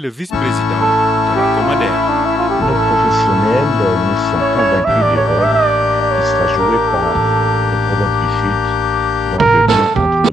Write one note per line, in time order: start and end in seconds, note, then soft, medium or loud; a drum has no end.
0.31 2.56 A1 medium
0.31 4.82 A3 medium
0.31 4.83 C#4 medium
0.31 4.84 E4 medium
0.81 1.32 A4 medium
1.35 1.63 G4 medium
1.62 1.88 F4 medium
1.87 2.10 E4 medium
2.08 2.27 D4 medium
2.25 2.37 E4 medium
2.38 2.48 F4 medium
2.49 2.61 G4 medium
2.60 4.83 A1 medium
2.60 2.70 A4 medium
2.69 2.79 A#4 medium
2.77 3.82 A4 medium
4.40 4.56 C#5 medium
4.57 4.86 C#5 medium
4.85 7.10 A1 medium
4.85 9.35 A#3 medium
4.85 9.36 D4 medium
4.85 5.03 E5 medium
4.89 9.37 G4 medium
5.02 5.15 D5 medium
5.16 5.29 C#5 medium
5.28 5.40 D5 medium
5.39 5.53 E5 medium
5.54 5.99 D5 medium
6.02 6.12 D5 medium
6.11 6.57 C#5 medium
6.58 6.90 A#4 medium
6.88 6.96 A4 medium
6.94 7.03 G4 soft
7.02 7.75 A4 medium
7.15 9.36 A1 medium
9.40 9.74 A1 medium
9.40 9.66 A#4 loud
9.40 kick loud
9.67 9.82 A3 medium
9.67 9.82 C#4 medium
9.67 9.82 E4 medium
9.67 9.94 A4 medium
9.67 snare medium
9.82 snare soft
9.95 10.29 E2 medium
9.95 10.29 G4 medium
9.95 kick medium
10.24 10.29 A3 medium
10.24 10.29 C#4 medium
10.24 10.29 E4 medium
10.24 snare medium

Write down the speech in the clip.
le vice-président de la Comader. Nos professionnels, nous sommes convaincus du rôle qui sera joué par nos provinces du Sud dans le lien entre le